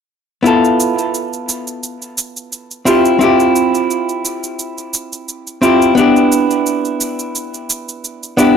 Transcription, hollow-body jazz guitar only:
0.43 2.82 B3 medium
0.43 2.82 E4 medium
0.43 2.83 F4 medium
0.47 2.84 A4 medium
2.85 3.17 C4 medium
2.85 3.17 E4 medium
2.85 3.18 F4 medium
2.85 3.18 G4 medium
3.19 5.58 C4 medium
3.19 5.58 E4 medium
3.19 5.59 F4 medium
3.23 5.60 G4 medium
5.62 5.93 C4 medium
5.62 5.93 E4 medium
5.62 5.94 F4 medium
5.62 5.94 G4 medium
5.95 8.34 B3 medium
5.95 8.34 D4 medium
5.95 8.35 E4 medium
5.99 8.36 G4 medium
8.37 8.56 B3 medium
8.37 8.56 D4 medium
8.37 8.56 E4 medium
8.37 8.56 G4 medium

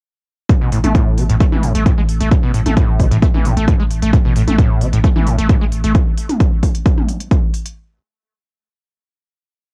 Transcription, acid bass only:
0.49 0.53 A2 loud
0.61 0.70 B2 medium
0.72 0.79 A2 medium
0.84 0.93 A3 medium
0.95 1.19 A2 medium
1.18 1.24 C3 medium
1.29 1.35 A2 medium
1.40 1.44 A3 loud
1.52 1.65 E3 medium
1.63 1.73 A2 loud
1.75 1.84 A3 medium
1.86 1.92 A2 medium
1.98 2.01 G#3 medium
2.20 2.29 A3 medium
2.31 2.35 A2 loud
2.43 2.52 B2 medium
2.54 2.61 A2 medium
2.66 2.75 A3 medium
2.77 3.01 A2 medium
3.00 3.06 C3 medium
3.11 3.17 A2 medium
3.22 3.26 A3 loud
3.34 3.47 E3 medium
3.45 3.55 A2 loud
3.57 3.66 A3 medium
3.68 3.74 A2 medium
3.80 3.83 G#3 medium
4.02 4.11 A3 medium
4.13 4.17 A2 loud
4.25 4.34 B2 medium
4.36 4.42 A2 medium
4.48 4.57 A3 medium
4.59 4.83 A2 medium
4.81 4.88 C3 medium
4.93 4.99 A2 medium
5.04 5.08 A3 loud
5.16 5.28 E3 medium
5.27 5.37 A2 loud
5.39 5.48 A3 medium
5.50 5.56 A2 medium
5.61 5.65 G#3 medium
5.84 5.93 A3 medium

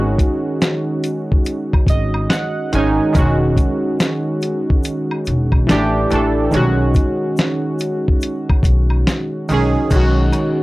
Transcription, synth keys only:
0.00 1.36 D#3 medium
0.00 1.36 G#3 medium
0.00 1.37 C#4 medium
0.00 1.38 F#4 medium
1.90 2.28 D#5 medium
2.30 2.69 F#5 medium
2.73 3.12 D#3 medium
2.73 3.13 G#3 medium
2.73 3.15 C#4 medium
2.73 3.13 G#5 medium
2.78 3.16 D#4 medium
3.13 4.74 D#3 medium
3.13 4.75 G#3 medium
3.13 4.76 C#4 medium
3.18 4.77 F#4 medium
5.67 6.08 E3 medium
5.67 6.09 A3 medium
5.67 6.09 D4 medium
5.72 6.10 G4 loud
6.11 6.51 E3 medium
6.11 6.52 A3 medium
6.11 6.52 D4 medium
6.15 6.53 A4 medium
6.51 8.12 D#3 medium
6.51 8.13 G#3 medium
6.51 8.14 C#4 medium
6.56 8.15 F#4 medium
9.49 9.89 D#3 medium
9.49 9.90 G#3 medium
9.49 9.90 C#4 medium
9.54 9.91 G#4 medium
9.90 10.62 D#3 medium
9.90 10.62 G#3 medium
9.90 10.62 C#4 medium
9.96 10.62 F#4 loud

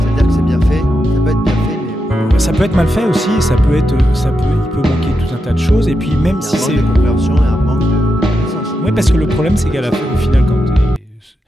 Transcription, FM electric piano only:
0.00 0.14 E3 medium
0.00 0.15 A3 medium
0.00 0.15 C#4 medium
0.00 0.16 G#4 medium
0.19 0.99 E3 medium
0.19 0.99 A3 medium
0.19 0.99 C#4 medium
0.19 1.00 F#4 loud
1.03 2.25 E3 medium
1.03 2.26 A3 medium
1.03 2.26 C#4 medium
1.03 2.27 G#4 medium
2.29 3.52 E3 medium
2.29 3.53 G#3 medium
2.29 3.53 D#4 medium
2.29 3.54 F#4 medium
3.56 5.63 E3 medium
3.56 5.64 G#3 medium
3.56 5.64 D#4 medium
3.56 5.65 F#4 medium
5.68 6.90 E3 medium
5.68 6.91 A3 medium
5.68 6.91 C#4 medium
5.68 6.92 G#4 medium
6.95 7.75 E3 medium
6.95 7.75 A3 medium
6.95 7.75 C#4 medium
6.95 7.76 F#4 loud
7.79 9.01 E3 medium
7.79 9.02 A3 medium
7.79 9.02 C#4 medium
7.79 9.03 G#4 medium
9.05 10.28 E3 medium
9.05 10.28 G#3 medium
9.05 10.29 D#4 medium
9.05 10.30 F#4 medium
10.32 10.96 E3 medium
10.32 10.96 G#3 medium
10.32 10.96 D#4 medium
10.32 10.96 F#4 medium

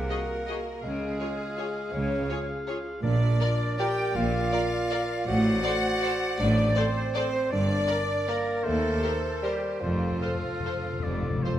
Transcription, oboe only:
0.00 0.54 F#5 medium
0.82 2.99 F5 medium
3.03 5.23 D5 medium
5.27 7.21 D5 medium
7.51 8.65 D5 medium
8.64 9.81 C5 medium
9.83 10.18 C5 medium
10.23 11.05 F5 medium
11.03 11.45 D5 medium
11.43 11.59 C5 medium

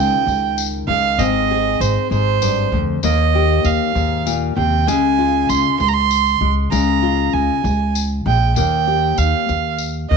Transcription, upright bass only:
0.00 0.11 C#2 medium
0.27 0.85 C#2 medium
0.88 1.17 C#2 medium
1.18 1.77 G#1 medium
1.80 1.95 G#1 medium
2.11 2.69 G#1 medium
2.72 3.01 D2 medium
3.03 3.62 D#2 medium
3.64 3.79 D#2 medium
3.95 4.54 D#2 medium
4.57 4.86 D#2 medium
4.88 5.46 C#2 medium
5.49 5.64 C#2 medium
5.80 6.38 C#2 medium
6.41 6.70 C#2 medium
6.72 7.30 C#2 medium
7.34 7.48 C#2 medium
7.64 8.22 C#2 medium
8.26 8.55 A#1 medium
8.57 9.15 D#2 medium
9.18 9.33 D#2 medium
9.49 10.08 D#2 medium
10.11 10.17 D#2 medium

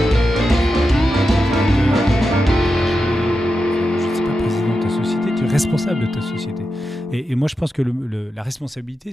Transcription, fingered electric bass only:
0.12 0.27 A#1 medium
0.36 0.45 A#1 medium
0.51 0.66 D2 medium
0.75 0.84 D2 medium
0.90 1.05 C2 medium
1.15 1.24 G2 medium
1.29 1.44 G2 medium
1.55 1.63 G2 medium
1.68 1.92 G2 medium
2.07 2.23 A#2 medium
2.32 2.41 G2 medium
2.47 7.07 F1 medium

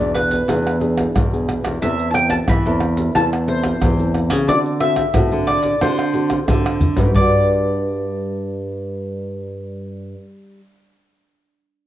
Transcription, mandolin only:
0.00 0.14 D5 medium
0.15 0.78 B4 medium
1.82 2.10 E5 loud
2.11 2.30 G5 medium
2.11 2.14 A5 medium
2.30 2.35 A5 medium
2.49 3.12 B5 loud
3.15 3.24 A5 loud
3.48 4.11 C5 medium
4.49 4.57 D5 loud
4.80 5.47 E5 loud
5.47 5.82 D5 medium
5.82 6.78 C5 medium
7.15 10.14 D5 medium

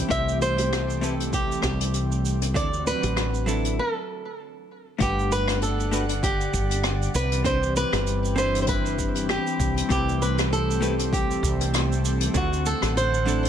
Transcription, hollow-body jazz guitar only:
0.09 0.98 A3 medium
0.09 0.99 C4 medium
0.09 0.99 E4 medium
0.09 1.00 G4 medium
0.09 1.00 C5 medium
1.01 1.14 A3 medium
1.01 1.14 C4 medium
1.01 1.14 E4 medium
1.01 1.14 G4 medium
1.01 1.15 B4 medium
2.54 2.67 F#3 medium
2.54 2.67 C4 medium
2.54 2.67 D4 medium
2.54 2.67 E4 medium
2.54 2.68 A4 medium
3.46 3.77 F#3 medium
3.46 3.78 C4 medium
3.46 3.78 D4 medium
3.46 3.78 E4 medium
3.46 3.78 A4 loud
4.98 5.88 A3 medium
4.98 5.88 D4 medium
4.98 5.89 G4 medium
4.98 5.90 B4 medium
4.98 5.89 F#5 medium
5.91 6.04 A3 medium
5.91 6.04 D4 medium
5.91 6.04 F#4 medium
5.91 6.04 G4 medium
5.91 6.05 B4 medium
7.44 7.57 C4 medium
7.44 7.57 D4 medium
7.44 7.57 E4 medium
7.44 7.58 G4 medium
7.44 7.58 B4 medium
8.36 9.86 C4 loud
8.36 9.87 D4 medium
8.36 9.87 E4 medium
8.36 9.88 G4 medium
8.36 9.88 B4 loud
9.89 10.78 A3 medium
9.89 10.78 C4 medium
9.89 10.79 E4 medium
9.89 10.79 G4 medium
9.89 10.80 B4 loud
10.80 10.93 A3 medium
10.80 10.94 C4 medium
10.80 10.94 E4 medium
10.80 10.94 G4 medium
10.80 10.94 B4 loud
12.34 12.47 F#3 medium
12.34 12.47 C4 medium
12.34 12.47 D4 medium
12.34 12.47 E4 medium
12.34 12.47 A4 medium
13.26 13.48 F#3 loud
13.26 13.48 C4 medium
13.26 13.48 D4 medium
13.26 13.48 E4 medium
13.26 13.48 A4 loud

